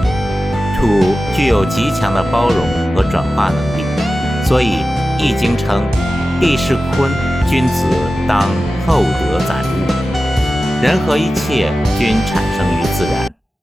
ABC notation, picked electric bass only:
X:1
M:3/4
L:1/8
Q:1/4=122
K:G
V:1 name="Picked electric bass" clef=bass
G,,, G,,, G,,, G,,, G,,, B,,, | A,,, A,,, A,,, A,,, E,,, E,, | D,, D,, D,, D,, D,, D,, | C,, C,, C,, C,, G,,, C,, |
=F,,, F,,, F,,, F,,, F,,, F,,, | =F,,, F,,, F,,, F,,, F,,, B,,, | C,, C,, C,, C,, C,, C,, | D,, D,, D,, D,, D,, D,, |
G,,, G,,, G,,, G,,, G,,, B,,, |]